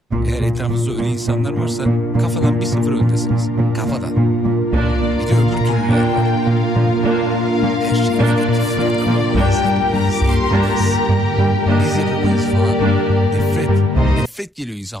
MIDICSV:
0, 0, Header, 1, 8, 480
1, 0, Start_track
1, 0, Tempo, 576923
1, 102, Time_signature, 4, 2, 24, 8
1, 11861, End_track
2, 0, Start_track
2, 0, Title_t, "Violin section"
2, 0, Program_c, 0, 48
2, 3946, Note_on_c, 0, 74, 61
2, 4390, Note_off_c, 0, 74, 0
2, 4422, Note_on_c, 0, 77, 54
2, 4578, Note_off_c, 0, 77, 0
2, 4592, Note_on_c, 0, 82, 59
2, 4744, Note_on_c, 0, 80, 60
2, 4747, Note_off_c, 0, 82, 0
2, 4899, Note_on_c, 0, 79, 60
2, 4903, Note_off_c, 0, 80, 0
2, 5371, Note_off_c, 0, 79, 0
2, 5376, Note_on_c, 0, 77, 59
2, 5848, Note_off_c, 0, 77, 0
2, 5858, Note_on_c, 0, 77, 72
2, 6800, Note_off_c, 0, 77, 0
2, 6822, Note_on_c, 0, 74, 80
2, 7780, Note_on_c, 0, 79, 91
2, 7782, Note_off_c, 0, 74, 0
2, 8251, Note_off_c, 0, 79, 0
2, 8259, Note_on_c, 0, 82, 79
2, 8417, Note_off_c, 0, 82, 0
2, 8417, Note_on_c, 0, 86, 69
2, 8576, Note_off_c, 0, 86, 0
2, 8583, Note_on_c, 0, 84, 74
2, 8738, Note_on_c, 0, 82, 78
2, 8742, Note_off_c, 0, 84, 0
2, 9458, Note_on_c, 0, 79, 62
2, 9460, Note_off_c, 0, 82, 0
2, 9700, Note_off_c, 0, 79, 0
2, 9700, Note_on_c, 0, 75, 64
2, 10171, Note_off_c, 0, 75, 0
2, 10177, Note_on_c, 0, 74, 49
2, 11380, Note_off_c, 0, 74, 0
2, 11616, Note_on_c, 0, 75, 64
2, 11861, Note_off_c, 0, 75, 0
2, 11861, End_track
3, 0, Start_track
3, 0, Title_t, "Violin section"
3, 0, Program_c, 1, 48
3, 3936, Note_on_c, 1, 65, 36
3, 3938, Note_on_c, 1, 70, 38
3, 7746, Note_off_c, 1, 65, 0
3, 7746, Note_off_c, 1, 70, 0
3, 7774, Note_on_c, 1, 67, 53
3, 7774, Note_on_c, 1, 70, 49
3, 11418, Note_off_c, 1, 67, 0
3, 11418, Note_off_c, 1, 70, 0
3, 11609, Note_on_c, 1, 63, 36
3, 11613, Note_on_c, 1, 72, 41
3, 11850, Note_off_c, 1, 63, 0
3, 11852, Note_off_c, 1, 72, 0
3, 11861, End_track
4, 0, Start_track
4, 0, Title_t, "Ambient pad"
4, 0, Program_c, 2, 92
4, 105, Note_on_c, 2, 62, 50
4, 108, Note_on_c, 2, 58, 44
4, 108, Note_on_c, 2, 65, 46
4, 112, Note_on_c, 2, 70, 47
4, 3910, Note_off_c, 2, 62, 0
4, 3911, Note_off_c, 2, 58, 0
4, 3911, Note_off_c, 2, 65, 0
4, 3913, Note_off_c, 2, 70, 0
4, 3944, Note_on_c, 2, 70, 49
4, 3950, Note_on_c, 2, 58, 58
4, 3952, Note_on_c, 2, 62, 57
4, 3953, Note_on_c, 2, 65, 51
4, 7749, Note_off_c, 2, 70, 0
4, 7752, Note_off_c, 2, 58, 0
4, 7753, Note_off_c, 2, 62, 0
4, 7754, Note_off_c, 2, 65, 0
4, 7777, Note_on_c, 2, 70, 50
4, 7778, Note_on_c, 2, 58, 53
4, 7778, Note_on_c, 2, 67, 57
4, 7779, Note_on_c, 2, 50, 60
4, 11586, Note_off_c, 2, 70, 0
4, 11587, Note_off_c, 2, 50, 0
4, 11587, Note_off_c, 2, 58, 0
4, 11618, Note_off_c, 2, 67, 0
4, 11621, Note_on_c, 2, 55, 50
4, 11623, Note_on_c, 2, 60, 49
4, 11627, Note_on_c, 2, 72, 52
4, 11628, Note_on_c, 2, 67, 54
4, 11861, Note_off_c, 2, 55, 0
4, 11861, Note_off_c, 2, 60, 0
4, 11861, Note_off_c, 2, 67, 0
4, 11861, Note_off_c, 2, 72, 0
4, 11861, End_track
5, 0, Start_track
5, 0, Title_t, "Viola section"
5, 0, Program_c, 3, 48
5, 3940, Note_on_c, 3, 58, 43
5, 3943, Note_on_c, 3, 62, 49
5, 4164, Note_off_c, 3, 58, 0
5, 4165, Note_off_c, 3, 62, 0
5, 4418, Note_on_c, 3, 58, 37
5, 4420, Note_off_c, 3, 58, 0
5, 4420, Note_on_c, 3, 58, 37
5, 4487, Note_off_c, 3, 58, 0
5, 4904, Note_on_c, 3, 62, 43
5, 4905, Note_on_c, 3, 58, 50
5, 5126, Note_off_c, 3, 62, 0
5, 5127, Note_off_c, 3, 58, 0
5, 5379, Note_on_c, 3, 58, 41
5, 5380, Note_off_c, 3, 58, 0
5, 5380, Note_on_c, 3, 58, 41
5, 5446, Note_off_c, 3, 58, 0
5, 5619, Note_on_c, 3, 58, 44
5, 5623, Note_on_c, 3, 53, 49
5, 5686, Note_off_c, 3, 58, 0
5, 5689, Note_off_c, 3, 53, 0
5, 5863, Note_on_c, 3, 62, 46
5, 5864, Note_on_c, 3, 58, 67
5, 6086, Note_off_c, 3, 58, 0
5, 6086, Note_off_c, 3, 62, 0
5, 6345, Note_on_c, 3, 58, 44
5, 6346, Note_off_c, 3, 58, 0
5, 6346, Note_on_c, 3, 58, 46
5, 6413, Note_off_c, 3, 58, 0
5, 6818, Note_on_c, 3, 58, 61
5, 6820, Note_on_c, 3, 62, 66
5, 7043, Note_off_c, 3, 58, 0
5, 7044, Note_off_c, 3, 62, 0
5, 7299, Note_on_c, 3, 58, 50
5, 7301, Note_off_c, 3, 58, 0
5, 7301, Note_on_c, 3, 58, 50
5, 7367, Note_off_c, 3, 58, 0
5, 7548, Note_on_c, 3, 53, 47
5, 7551, Note_on_c, 3, 58, 53
5, 7614, Note_off_c, 3, 53, 0
5, 7618, Note_off_c, 3, 58, 0
5, 7788, Note_on_c, 3, 58, 58
5, 7788, Note_on_c, 3, 62, 60
5, 8008, Note_off_c, 3, 58, 0
5, 8008, Note_off_c, 3, 62, 0
5, 8262, Note_on_c, 3, 58, 44
5, 8267, Note_off_c, 3, 58, 0
5, 8267, Note_on_c, 3, 58, 39
5, 8333, Note_off_c, 3, 58, 0
5, 8740, Note_on_c, 3, 58, 54
5, 8744, Note_on_c, 3, 62, 44
5, 8964, Note_off_c, 3, 58, 0
5, 8966, Note_off_c, 3, 62, 0
5, 9220, Note_on_c, 3, 58, 35
5, 9221, Note_off_c, 3, 58, 0
5, 9221, Note_on_c, 3, 58, 41
5, 9288, Note_off_c, 3, 58, 0
5, 9471, Note_on_c, 3, 58, 37
5, 9472, Note_on_c, 3, 55, 44
5, 9538, Note_off_c, 3, 58, 0
5, 9539, Note_off_c, 3, 55, 0
5, 9707, Note_on_c, 3, 62, 45
5, 9708, Note_on_c, 3, 58, 44
5, 9928, Note_off_c, 3, 58, 0
5, 9928, Note_off_c, 3, 62, 0
5, 10188, Note_on_c, 3, 58, 32
5, 10189, Note_off_c, 3, 58, 0
5, 10189, Note_on_c, 3, 58, 36
5, 10256, Note_off_c, 3, 58, 0
5, 10656, Note_on_c, 3, 58, 35
5, 10658, Note_on_c, 3, 62, 40
5, 10882, Note_off_c, 3, 58, 0
5, 10883, Note_off_c, 3, 62, 0
5, 11137, Note_on_c, 3, 58, 41
5, 11138, Note_off_c, 3, 58, 0
5, 11138, Note_on_c, 3, 58, 33
5, 11204, Note_off_c, 3, 58, 0
5, 11377, Note_on_c, 3, 55, 33
5, 11380, Note_on_c, 3, 58, 38
5, 11444, Note_off_c, 3, 55, 0
5, 11446, Note_off_c, 3, 58, 0
5, 11616, Note_on_c, 3, 60, 38
5, 11618, Note_on_c, 3, 55, 42
5, 11844, Note_off_c, 3, 60, 0
5, 11845, Note_off_c, 3, 55, 0
5, 11861, End_track
6, 0, Start_track
6, 0, Title_t, "Analog synth bass"
6, 0, Program_c, 4, 38
6, 104, Note_on_c, 4, 46, 66
6, 247, Note_off_c, 4, 46, 0
6, 349, Note_on_c, 4, 46, 39
6, 491, Note_off_c, 4, 46, 0
6, 583, Note_on_c, 4, 46, 47
6, 727, Note_off_c, 4, 46, 0
6, 827, Note_on_c, 4, 46, 47
6, 969, Note_off_c, 4, 46, 0
6, 1066, Note_on_c, 4, 46, 70
6, 1209, Note_off_c, 4, 46, 0
6, 1309, Note_on_c, 4, 58, 51
6, 1451, Note_off_c, 4, 58, 0
6, 1544, Note_on_c, 4, 46, 48
6, 1688, Note_off_c, 4, 46, 0
6, 1788, Note_on_c, 4, 46, 44
6, 1930, Note_off_c, 4, 46, 0
6, 2025, Note_on_c, 4, 46, 73
6, 2168, Note_off_c, 4, 46, 0
6, 2268, Note_on_c, 4, 46, 46
6, 2410, Note_off_c, 4, 46, 0
6, 2508, Note_on_c, 4, 46, 50
6, 2650, Note_off_c, 4, 46, 0
6, 2750, Note_on_c, 4, 46, 47
6, 2892, Note_off_c, 4, 46, 0
6, 2995, Note_on_c, 4, 46, 77
6, 3135, Note_off_c, 4, 46, 0
6, 3227, Note_on_c, 4, 58, 54
6, 3370, Note_off_c, 4, 58, 0
6, 3469, Note_on_c, 4, 46, 52
6, 3611, Note_off_c, 4, 46, 0
6, 3708, Note_on_c, 4, 46, 50
6, 3850, Note_off_c, 4, 46, 0
6, 3946, Note_on_c, 4, 46, 68
6, 4089, Note_off_c, 4, 46, 0
6, 4184, Note_on_c, 4, 58, 47
6, 4327, Note_off_c, 4, 58, 0
6, 4422, Note_on_c, 4, 46, 52
6, 4566, Note_off_c, 4, 46, 0
6, 4666, Note_on_c, 4, 46, 50
6, 4809, Note_off_c, 4, 46, 0
6, 4903, Note_on_c, 4, 46, 67
6, 5047, Note_off_c, 4, 46, 0
6, 5140, Note_on_c, 4, 46, 48
6, 5285, Note_off_c, 4, 46, 0
6, 5385, Note_on_c, 4, 46, 50
6, 5528, Note_off_c, 4, 46, 0
6, 5623, Note_on_c, 4, 46, 53
6, 5767, Note_off_c, 4, 46, 0
6, 5864, Note_on_c, 4, 46, 68
6, 6008, Note_off_c, 4, 46, 0
6, 6105, Note_on_c, 4, 58, 54
6, 6248, Note_off_c, 4, 58, 0
6, 6344, Note_on_c, 4, 46, 49
6, 6487, Note_off_c, 4, 46, 0
6, 6585, Note_on_c, 4, 46, 53
6, 6728, Note_off_c, 4, 46, 0
6, 6826, Note_on_c, 4, 46, 70
6, 6968, Note_off_c, 4, 46, 0
6, 7060, Note_on_c, 4, 46, 51
6, 7205, Note_off_c, 4, 46, 0
6, 7306, Note_on_c, 4, 46, 54
6, 7448, Note_off_c, 4, 46, 0
6, 7542, Note_on_c, 4, 46, 56
6, 7686, Note_off_c, 4, 46, 0
6, 7786, Note_on_c, 4, 43, 82
6, 7929, Note_off_c, 4, 43, 0
6, 8026, Note_on_c, 4, 55, 55
6, 8168, Note_off_c, 4, 55, 0
6, 8264, Note_on_c, 4, 43, 55
6, 8407, Note_off_c, 4, 43, 0
6, 8502, Note_on_c, 4, 43, 50
6, 8646, Note_off_c, 4, 43, 0
6, 8743, Note_on_c, 4, 43, 66
6, 8887, Note_off_c, 4, 43, 0
6, 8984, Note_on_c, 4, 43, 54
6, 9127, Note_off_c, 4, 43, 0
6, 9224, Note_on_c, 4, 43, 48
6, 9367, Note_off_c, 4, 43, 0
6, 9465, Note_on_c, 4, 43, 52
6, 9608, Note_off_c, 4, 43, 0
6, 9702, Note_on_c, 4, 43, 74
6, 9846, Note_off_c, 4, 43, 0
6, 9941, Note_on_c, 4, 55, 50
6, 10085, Note_off_c, 4, 55, 0
6, 10182, Note_on_c, 4, 43, 54
6, 10326, Note_off_c, 4, 43, 0
6, 10424, Note_on_c, 4, 43, 48
6, 10567, Note_off_c, 4, 43, 0
6, 10659, Note_on_c, 4, 43, 65
6, 10804, Note_off_c, 4, 43, 0
6, 10897, Note_on_c, 4, 43, 51
6, 11042, Note_off_c, 4, 43, 0
6, 11144, Note_on_c, 4, 43, 47
6, 11287, Note_off_c, 4, 43, 0
6, 11388, Note_on_c, 4, 43, 44
6, 11530, Note_off_c, 4, 43, 0
6, 11619, Note_on_c, 4, 36, 70
6, 11763, Note_off_c, 4, 36, 0
6, 11861, End_track
7, 0, Start_track
7, 0, Title_t, "Cello section"
7, 0, Program_c, 5, 48
7, 95, Note_on_c, 5, 46, 41
7, 162, Note_off_c, 5, 46, 0
7, 340, Note_on_c, 5, 46, 32
7, 406, Note_off_c, 5, 46, 0
7, 574, Note_on_c, 5, 46, 30
7, 641, Note_off_c, 5, 46, 0
7, 818, Note_on_c, 5, 46, 34
7, 885, Note_off_c, 5, 46, 0
7, 1062, Note_on_c, 5, 46, 43
7, 1128, Note_off_c, 5, 46, 0
7, 1304, Note_on_c, 5, 46, 36
7, 1371, Note_off_c, 5, 46, 0
7, 1541, Note_on_c, 5, 46, 45
7, 1607, Note_off_c, 5, 46, 0
7, 1782, Note_on_c, 5, 46, 43
7, 1848, Note_off_c, 5, 46, 0
7, 2022, Note_on_c, 5, 46, 55
7, 2088, Note_off_c, 5, 46, 0
7, 2265, Note_on_c, 5, 46, 42
7, 2332, Note_off_c, 5, 46, 0
7, 2503, Note_on_c, 5, 46, 44
7, 2569, Note_off_c, 5, 46, 0
7, 2746, Note_on_c, 5, 46, 42
7, 2812, Note_off_c, 5, 46, 0
7, 2980, Note_on_c, 5, 46, 53
7, 3046, Note_off_c, 5, 46, 0
7, 3220, Note_on_c, 5, 46, 35
7, 3286, Note_off_c, 5, 46, 0
7, 3462, Note_on_c, 5, 46, 43
7, 3528, Note_off_c, 5, 46, 0
7, 3701, Note_on_c, 5, 46, 33
7, 3768, Note_off_c, 5, 46, 0
7, 3943, Note_on_c, 5, 46, 50
7, 4009, Note_off_c, 5, 46, 0
7, 4419, Note_on_c, 5, 46, 36
7, 4486, Note_off_c, 5, 46, 0
7, 4900, Note_on_c, 5, 46, 53
7, 4967, Note_off_c, 5, 46, 0
7, 5385, Note_on_c, 5, 46, 45
7, 5452, Note_off_c, 5, 46, 0
7, 5625, Note_on_c, 5, 46, 42
7, 5691, Note_off_c, 5, 46, 0
7, 5861, Note_on_c, 5, 46, 56
7, 5928, Note_off_c, 5, 46, 0
7, 6341, Note_on_c, 5, 46, 44
7, 6408, Note_off_c, 5, 46, 0
7, 6822, Note_on_c, 5, 46, 60
7, 6889, Note_off_c, 5, 46, 0
7, 7306, Note_on_c, 5, 46, 55
7, 7373, Note_off_c, 5, 46, 0
7, 7540, Note_on_c, 5, 46, 44
7, 7606, Note_off_c, 5, 46, 0
7, 7783, Note_on_c, 5, 43, 67
7, 7850, Note_off_c, 5, 43, 0
7, 8267, Note_on_c, 5, 43, 41
7, 8334, Note_off_c, 5, 43, 0
7, 8744, Note_on_c, 5, 43, 51
7, 8810, Note_off_c, 5, 43, 0
7, 9230, Note_on_c, 5, 43, 41
7, 9296, Note_off_c, 5, 43, 0
7, 9464, Note_on_c, 5, 43, 36
7, 9531, Note_off_c, 5, 43, 0
7, 9706, Note_on_c, 5, 43, 44
7, 9772, Note_off_c, 5, 43, 0
7, 10184, Note_on_c, 5, 43, 35
7, 10250, Note_off_c, 5, 43, 0
7, 10658, Note_on_c, 5, 43, 45
7, 10724, Note_off_c, 5, 43, 0
7, 11135, Note_on_c, 5, 43, 37
7, 11201, Note_off_c, 5, 43, 0
7, 11377, Note_on_c, 5, 43, 34
7, 11443, Note_off_c, 5, 43, 0
7, 11617, Note_on_c, 5, 48, 41
7, 11684, Note_off_c, 5, 48, 0
7, 11861, End_track
8, 0, Start_track
8, 0, Title_t, "Taiko and cinematic ensemble drums"
8, 103, Note_on_c, 9, 41, 40
8, 186, Note_off_c, 9, 41, 0
8, 3936, Note_on_c, 9, 41, 51
8, 4020, Note_off_c, 9, 41, 0
8, 7778, Note_on_c, 9, 41, 52
8, 7862, Note_off_c, 9, 41, 0
8, 8499, Note_on_c, 9, 41, 33
8, 8582, Note_off_c, 9, 41, 0
8, 11615, Note_on_c, 9, 41, 52
8, 11699, Note_off_c, 9, 41, 0
8, 11861, End_track
0, 0, End_of_file